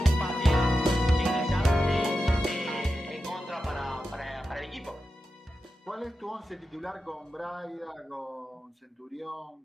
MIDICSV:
0, 0, Header, 1, 7, 480
1, 0, Start_track
1, 0, Tempo, 796813
1, 996, Time_signature, 4, 2, 24, 8
1, 5523, End_track
2, 0, Start_track
2, 0, Title_t, "Violin section"
2, 0, Program_c, 0, 48
2, 38, Note_on_c, 0, 71, 87
2, 39, Note_on_c, 0, 83, 104
2, 978, Note_off_c, 0, 71, 0
2, 978, Note_off_c, 0, 83, 0
2, 1000, Note_on_c, 0, 85, 107
2, 1001, Note_on_c, 0, 73, 93
2, 1938, Note_off_c, 0, 85, 0
2, 1939, Note_off_c, 0, 73, 0
2, 1958, Note_on_c, 0, 72, 88
2, 1959, Note_on_c, 0, 84, 97
2, 2662, Note_off_c, 0, 72, 0
2, 2663, Note_off_c, 0, 84, 0
2, 2680, Note_on_c, 0, 83, 108
2, 2681, Note_on_c, 0, 71, 89
2, 3854, Note_off_c, 0, 71, 0
2, 3854, Note_off_c, 0, 83, 0
2, 3876, Note_on_c, 0, 73, 90
2, 3879, Note_on_c, 0, 85, 99
2, 4817, Note_off_c, 0, 73, 0
2, 4818, Note_off_c, 0, 85, 0
2, 5523, End_track
3, 0, Start_track
3, 0, Title_t, "Clean electric guitar"
3, 0, Program_c, 1, 27
3, 276, Note_on_c, 1, 58, 83
3, 279, Note_on_c, 1, 63, 90
3, 280, Note_on_c, 1, 66, 94
3, 283, Note_on_c, 1, 70, 99
3, 367, Note_off_c, 1, 58, 0
3, 369, Note_off_c, 1, 63, 0
3, 369, Note_off_c, 1, 66, 0
3, 371, Note_off_c, 1, 70, 0
3, 755, Note_on_c, 1, 58, 87
3, 758, Note_on_c, 1, 63, 85
3, 760, Note_on_c, 1, 66, 90
3, 761, Note_on_c, 1, 73, 88
3, 847, Note_off_c, 1, 58, 0
3, 848, Note_off_c, 1, 63, 0
3, 849, Note_off_c, 1, 66, 0
3, 850, Note_off_c, 1, 73, 0
3, 993, Note_on_c, 1, 56, 79
3, 996, Note_on_c, 1, 61, 88
3, 999, Note_on_c, 1, 65, 86
3, 1000, Note_on_c, 1, 70, 98
3, 1086, Note_off_c, 1, 56, 0
3, 1087, Note_off_c, 1, 61, 0
3, 1088, Note_off_c, 1, 65, 0
3, 1089, Note_off_c, 1, 70, 0
3, 1373, Note_on_c, 1, 70, 63
3, 1375, Note_on_c, 1, 65, 59
3, 1377, Note_on_c, 1, 61, 54
3, 1379, Note_on_c, 1, 56, 51
3, 1425, Note_off_c, 1, 70, 0
3, 1427, Note_off_c, 1, 61, 0
3, 1427, Note_off_c, 1, 65, 0
3, 1428, Note_off_c, 1, 56, 0
3, 1611, Note_on_c, 1, 70, 80
3, 1614, Note_on_c, 1, 65, 76
3, 1615, Note_on_c, 1, 61, 72
3, 1618, Note_on_c, 1, 56, 71
3, 1679, Note_off_c, 1, 70, 0
3, 1680, Note_off_c, 1, 65, 0
3, 1681, Note_off_c, 1, 61, 0
3, 1682, Note_off_c, 1, 56, 0
3, 2195, Note_on_c, 1, 56, 92
3, 2198, Note_on_c, 1, 61, 88
3, 2200, Note_on_c, 1, 65, 94
3, 2202, Note_on_c, 1, 70, 96
3, 2286, Note_off_c, 1, 56, 0
3, 2288, Note_off_c, 1, 61, 0
3, 2289, Note_off_c, 1, 65, 0
3, 2290, Note_off_c, 1, 70, 0
3, 2675, Note_on_c, 1, 54, 79
3, 2678, Note_on_c, 1, 59, 80
3, 2681, Note_on_c, 1, 63, 84
3, 2682, Note_on_c, 1, 71, 88
3, 2766, Note_off_c, 1, 54, 0
3, 2768, Note_off_c, 1, 59, 0
3, 2769, Note_off_c, 1, 63, 0
3, 2770, Note_off_c, 1, 71, 0
3, 2917, Note_on_c, 1, 54, 74
3, 2920, Note_on_c, 1, 59, 81
3, 2921, Note_on_c, 1, 63, 80
3, 2924, Note_on_c, 1, 70, 84
3, 3007, Note_off_c, 1, 54, 0
3, 3009, Note_off_c, 1, 59, 0
3, 3009, Note_off_c, 1, 63, 0
3, 3011, Note_off_c, 1, 70, 0
3, 3295, Note_on_c, 1, 70, 62
3, 3299, Note_on_c, 1, 63, 58
3, 3301, Note_on_c, 1, 59, 50
3, 3302, Note_on_c, 1, 54, 50
3, 3347, Note_off_c, 1, 70, 0
3, 3348, Note_off_c, 1, 63, 0
3, 3349, Note_off_c, 1, 59, 0
3, 3350, Note_off_c, 1, 54, 0
3, 3533, Note_on_c, 1, 70, 65
3, 3537, Note_on_c, 1, 63, 68
3, 3538, Note_on_c, 1, 59, 64
3, 3542, Note_on_c, 1, 54, 57
3, 3600, Note_off_c, 1, 70, 0
3, 3602, Note_off_c, 1, 59, 0
3, 3602, Note_off_c, 1, 63, 0
3, 3604, Note_off_c, 1, 54, 0
3, 4114, Note_on_c, 1, 54, 90
3, 4116, Note_on_c, 1, 61, 78
3, 4119, Note_on_c, 1, 63, 83
3, 4121, Note_on_c, 1, 68, 85
3, 4206, Note_off_c, 1, 54, 0
3, 4207, Note_off_c, 1, 61, 0
3, 4208, Note_off_c, 1, 63, 0
3, 4209, Note_off_c, 1, 68, 0
3, 4594, Note_on_c, 1, 54, 79
3, 4597, Note_on_c, 1, 61, 77
3, 4600, Note_on_c, 1, 63, 80
3, 4601, Note_on_c, 1, 70, 77
3, 4686, Note_off_c, 1, 54, 0
3, 4687, Note_off_c, 1, 61, 0
3, 4689, Note_off_c, 1, 63, 0
3, 4689, Note_off_c, 1, 70, 0
3, 5523, End_track
4, 0, Start_track
4, 0, Title_t, "Tine electric piano"
4, 0, Program_c, 2, 4
4, 0, Control_c, 2, 64, 127
4, 0, Note_on_c, 2, 51, 96
4, 0, Note_on_c, 2, 54, 82
4, 0, Note_on_c, 2, 58, 81
4, 0, Note_on_c, 2, 59, 85
4, 0, Note_on_c, 2, 66, 104
4, 273, Note_off_c, 2, 51, 0
4, 273, Note_on_c, 2, 51, 85
4, 276, Note_off_c, 2, 54, 0
4, 276, Note_on_c, 2, 54, 83
4, 279, Note_off_c, 2, 59, 0
4, 279, Note_on_c, 2, 59, 86
4, 280, Note_on_c, 2, 65, 77
4, 319, Note_off_c, 2, 66, 0
4, 319, Note_on_c, 2, 66, 101
4, 323, Note_off_c, 2, 65, 0
4, 916, Note_off_c, 2, 51, 0
4, 917, Note_off_c, 2, 54, 0
4, 919, Note_off_c, 2, 59, 0
4, 939, Note_off_c, 2, 66, 0
4, 993, Note_on_c, 2, 49, 96
4, 995, Note_on_c, 2, 54, 83
4, 998, Note_off_c, 2, 58, 0
4, 998, Note_on_c, 2, 56, 85
4, 998, Note_on_c, 2, 58, 89
4, 1001, Note_on_c, 2, 65, 105
4, 1003, Control_c, 2, 64, 0
4, 1104, Control_c, 2, 64, 127
4, 1848, Note_off_c, 2, 49, 0
4, 1849, Note_off_c, 2, 54, 0
4, 1851, Note_off_c, 2, 56, 0
4, 1851, Note_off_c, 2, 58, 0
4, 1852, Note_off_c, 2, 65, 0
4, 2193, Note_on_c, 2, 49, 82
4, 2196, Note_on_c, 2, 54, 84
4, 2197, Note_on_c, 2, 56, 82
4, 2199, Note_on_c, 2, 58, 82
4, 2199, Note_on_c, 2, 65, 98
4, 2669, Note_off_c, 2, 54, 0
4, 2674, Note_off_c, 2, 49, 0
4, 2676, Note_off_c, 2, 56, 0
4, 2676, Note_on_c, 2, 51, 91
4, 2676, Note_on_c, 2, 54, 82
4, 2677, Note_off_c, 2, 58, 0
4, 2677, Note_off_c, 2, 65, 0
4, 2681, Note_on_c, 2, 59, 82
4, 2682, Control_c, 2, 64, 0
4, 2683, Note_on_c, 2, 66, 105
4, 2777, Control_c, 2, 64, 127
4, 3530, Note_off_c, 2, 51, 0
4, 3530, Note_off_c, 2, 54, 0
4, 3532, Note_off_c, 2, 59, 0
4, 3533, Note_off_c, 2, 66, 0
4, 3871, Note_on_c, 2, 51, 94
4, 3874, Note_on_c, 2, 54, 90
4, 3875, Note_on_c, 2, 56, 86
4, 3877, Note_on_c, 2, 61, 88
4, 3879, Note_on_c, 2, 66, 104
4, 3883, Control_c, 2, 64, 0
4, 4002, Control_c, 2, 64, 127
4, 4087, Note_off_c, 2, 51, 0
4, 4089, Note_off_c, 2, 54, 0
4, 4089, Note_off_c, 2, 56, 0
4, 4090, Note_off_c, 2, 61, 0
4, 4091, Note_off_c, 2, 66, 0
4, 4114, Note_on_c, 2, 51, 89
4, 4116, Note_on_c, 2, 54, 81
4, 4117, Note_on_c, 2, 56, 83
4, 4120, Note_on_c, 2, 61, 78
4, 4120, Note_on_c, 2, 66, 89
4, 4757, Note_off_c, 2, 51, 0
4, 4758, Note_off_c, 2, 54, 0
4, 4758, Note_off_c, 2, 56, 0
4, 4760, Note_off_c, 2, 61, 0
4, 4760, Note_off_c, 2, 66, 0
4, 4843, Control_c, 2, 64, 0
4, 5523, End_track
5, 0, Start_track
5, 0, Title_t, "Fingered electric bass"
5, 0, Program_c, 3, 33
5, 275, Note_on_c, 3, 35, 105
5, 457, Note_off_c, 3, 35, 0
5, 516, Note_on_c, 3, 34, 93
5, 698, Note_off_c, 3, 34, 0
5, 896, Note_on_c, 3, 31, 87
5, 972, Note_off_c, 3, 31, 0
5, 996, Note_on_c, 3, 30, 115
5, 1177, Note_off_c, 3, 30, 0
5, 1374, Note_on_c, 3, 32, 90
5, 1450, Note_off_c, 3, 32, 0
5, 2194, Note_on_c, 3, 30, 91
5, 2376, Note_off_c, 3, 30, 0
5, 2436, Note_on_c, 3, 32, 102
5, 2676, Note_off_c, 3, 32, 0
5, 2676, Note_on_c, 3, 35, 91
5, 3038, Note_off_c, 3, 35, 0
5, 3296, Note_on_c, 3, 34, 88
5, 3371, Note_off_c, 3, 34, 0
5, 3876, Note_on_c, 3, 32, 101
5, 4057, Note_off_c, 3, 32, 0
5, 4113, Note_on_c, 3, 30, 90
5, 4295, Note_off_c, 3, 30, 0
5, 4355, Note_on_c, 3, 32, 89
5, 4537, Note_off_c, 3, 32, 0
5, 4739, Note_on_c, 3, 33, 92
5, 4813, Note_off_c, 3, 33, 0
5, 5523, End_track
6, 0, Start_track
6, 0, Title_t, "Muted clean electric guitar strokes"
6, 37, Note_on_c, 9, 29, 35
6, 97, Note_off_c, 9, 29, 0
6, 176, Note_on_c, 9, 29, 34
6, 236, Note_off_c, 9, 29, 0
6, 415, Note_on_c, 9, 29, 49
6, 476, Note_off_c, 9, 29, 0
6, 657, Note_on_c, 9, 29, 48
6, 717, Note_off_c, 9, 29, 0
6, 895, Note_on_c, 9, 29, 50
6, 955, Note_off_c, 9, 29, 0
6, 1234, Note_on_c, 9, 29, 43
6, 1294, Note_off_c, 9, 29, 0
6, 1476, Note_on_c, 9, 29, 37
6, 1536, Note_off_c, 9, 29, 0
6, 1712, Note_on_c, 9, 29, 48
6, 1773, Note_off_c, 9, 29, 0
6, 1854, Note_on_c, 9, 29, 44
6, 1914, Note_off_c, 9, 29, 0
6, 1955, Note_on_c, 9, 29, 35
6, 2015, Note_off_c, 9, 29, 0
6, 2093, Note_on_c, 9, 29, 39
6, 2153, Note_off_c, 9, 29, 0
6, 2335, Note_on_c, 9, 29, 44
6, 2395, Note_off_c, 9, 29, 0
6, 2578, Note_on_c, 9, 29, 50
6, 2638, Note_off_c, 9, 29, 0
6, 2817, Note_on_c, 9, 29, 49
6, 2877, Note_off_c, 9, 29, 0
6, 3157, Note_on_c, 9, 29, 39
6, 3217, Note_off_c, 9, 29, 0
6, 3398, Note_on_c, 9, 29, 40
6, 3458, Note_off_c, 9, 29, 0
6, 3638, Note_on_c, 9, 29, 38
6, 3698, Note_off_c, 9, 29, 0
6, 3777, Note_on_c, 9, 29, 47
6, 3837, Note_off_c, 9, 29, 0
6, 3877, Note_on_c, 9, 29, 47
6, 3938, Note_off_c, 9, 29, 0
6, 4014, Note_on_c, 9, 29, 43
6, 4075, Note_off_c, 9, 29, 0
6, 4255, Note_on_c, 9, 29, 45
6, 4316, Note_off_c, 9, 29, 0
6, 4495, Note_on_c, 9, 29, 42
6, 4555, Note_off_c, 9, 29, 0
6, 4735, Note_on_c, 9, 29, 40
6, 4795, Note_off_c, 9, 29, 0
6, 5523, End_track
7, 0, Start_track
7, 0, Title_t, "Drums"
7, 35, Note_on_c, 9, 36, 106
7, 35, Note_on_c, 9, 62, 50
7, 35, Note_on_c, 9, 64, 69
7, 37, Note_on_c, 9, 42, 93
7, 95, Note_off_c, 9, 36, 0
7, 95, Note_off_c, 9, 62, 0
7, 95, Note_off_c, 9, 64, 0
7, 97, Note_off_c, 9, 42, 0
7, 274, Note_on_c, 9, 36, 103
7, 275, Note_on_c, 9, 62, 56
7, 275, Note_on_c, 9, 64, 78
7, 277, Note_on_c, 9, 42, 75
7, 335, Note_off_c, 9, 36, 0
7, 335, Note_off_c, 9, 62, 0
7, 335, Note_off_c, 9, 64, 0
7, 337, Note_off_c, 9, 42, 0
7, 513, Note_on_c, 9, 63, 71
7, 515, Note_on_c, 9, 42, 100
7, 519, Note_on_c, 9, 38, 119
7, 573, Note_off_c, 9, 63, 0
7, 575, Note_off_c, 9, 42, 0
7, 580, Note_off_c, 9, 38, 0
7, 655, Note_on_c, 9, 36, 100
7, 715, Note_off_c, 9, 36, 0
7, 754, Note_on_c, 9, 42, 79
7, 754, Note_on_c, 9, 63, 81
7, 814, Note_off_c, 9, 42, 0
7, 814, Note_off_c, 9, 63, 0
7, 993, Note_on_c, 9, 42, 93
7, 994, Note_on_c, 9, 62, 50
7, 995, Note_on_c, 9, 36, 113
7, 1053, Note_off_c, 9, 42, 0
7, 1055, Note_off_c, 9, 62, 0
7, 1056, Note_off_c, 9, 36, 0
7, 1230, Note_on_c, 9, 42, 65
7, 1237, Note_on_c, 9, 62, 30
7, 1290, Note_off_c, 9, 42, 0
7, 1297, Note_off_c, 9, 62, 0
7, 1374, Note_on_c, 9, 36, 99
7, 1434, Note_off_c, 9, 36, 0
7, 1470, Note_on_c, 9, 42, 90
7, 1472, Note_on_c, 9, 63, 63
7, 1475, Note_on_c, 9, 38, 114
7, 1531, Note_off_c, 9, 42, 0
7, 1533, Note_off_c, 9, 63, 0
7, 1535, Note_off_c, 9, 38, 0
7, 1712, Note_on_c, 9, 42, 73
7, 1717, Note_on_c, 9, 36, 97
7, 1772, Note_off_c, 9, 42, 0
7, 1777, Note_off_c, 9, 36, 0
7, 1954, Note_on_c, 9, 42, 98
7, 1954, Note_on_c, 9, 62, 50
7, 2014, Note_off_c, 9, 42, 0
7, 2014, Note_off_c, 9, 62, 0
7, 2194, Note_on_c, 9, 36, 109
7, 2194, Note_on_c, 9, 62, 57
7, 2196, Note_on_c, 9, 42, 76
7, 2202, Note_on_c, 9, 38, 38
7, 2254, Note_off_c, 9, 36, 0
7, 2254, Note_off_c, 9, 62, 0
7, 2256, Note_off_c, 9, 42, 0
7, 2262, Note_off_c, 9, 38, 0
7, 2434, Note_on_c, 9, 63, 64
7, 2435, Note_on_c, 9, 42, 104
7, 2440, Note_on_c, 9, 38, 115
7, 2495, Note_off_c, 9, 63, 0
7, 2496, Note_off_c, 9, 42, 0
7, 2500, Note_off_c, 9, 38, 0
7, 2674, Note_on_c, 9, 42, 80
7, 2675, Note_on_c, 9, 63, 80
7, 2677, Note_on_c, 9, 36, 121
7, 2734, Note_off_c, 9, 42, 0
7, 2736, Note_off_c, 9, 63, 0
7, 2737, Note_off_c, 9, 36, 0
7, 2916, Note_on_c, 9, 42, 96
7, 2916, Note_on_c, 9, 62, 50
7, 2977, Note_off_c, 9, 42, 0
7, 2977, Note_off_c, 9, 62, 0
7, 3154, Note_on_c, 9, 42, 71
7, 3159, Note_on_c, 9, 62, 29
7, 3214, Note_off_c, 9, 42, 0
7, 3220, Note_off_c, 9, 62, 0
7, 3296, Note_on_c, 9, 36, 108
7, 3356, Note_off_c, 9, 36, 0
7, 3392, Note_on_c, 9, 63, 65
7, 3396, Note_on_c, 9, 42, 93
7, 3401, Note_on_c, 9, 38, 113
7, 3452, Note_off_c, 9, 63, 0
7, 3457, Note_off_c, 9, 42, 0
7, 3461, Note_off_c, 9, 38, 0
7, 3638, Note_on_c, 9, 42, 76
7, 3640, Note_on_c, 9, 36, 94
7, 3698, Note_off_c, 9, 42, 0
7, 3700, Note_off_c, 9, 36, 0
7, 3875, Note_on_c, 9, 62, 49
7, 3875, Note_on_c, 9, 64, 72
7, 3876, Note_on_c, 9, 36, 100
7, 3878, Note_on_c, 9, 42, 89
7, 3935, Note_off_c, 9, 62, 0
7, 3935, Note_off_c, 9, 64, 0
7, 3937, Note_off_c, 9, 36, 0
7, 3939, Note_off_c, 9, 42, 0
7, 4114, Note_on_c, 9, 36, 108
7, 4114, Note_on_c, 9, 62, 57
7, 4114, Note_on_c, 9, 64, 84
7, 4116, Note_on_c, 9, 42, 74
7, 4174, Note_off_c, 9, 62, 0
7, 4174, Note_off_c, 9, 64, 0
7, 4175, Note_off_c, 9, 36, 0
7, 4177, Note_off_c, 9, 42, 0
7, 4353, Note_on_c, 9, 63, 70
7, 4363, Note_on_c, 9, 38, 60
7, 4413, Note_off_c, 9, 63, 0
7, 4423, Note_off_c, 9, 38, 0
7, 4495, Note_on_c, 9, 48, 72
7, 4555, Note_off_c, 9, 48, 0
7, 4595, Note_on_c, 9, 63, 80
7, 4596, Note_on_c, 9, 45, 102
7, 4655, Note_off_c, 9, 63, 0
7, 4656, Note_off_c, 9, 45, 0
7, 4736, Note_on_c, 9, 43, 90
7, 4796, Note_off_c, 9, 43, 0
7, 5523, End_track
0, 0, End_of_file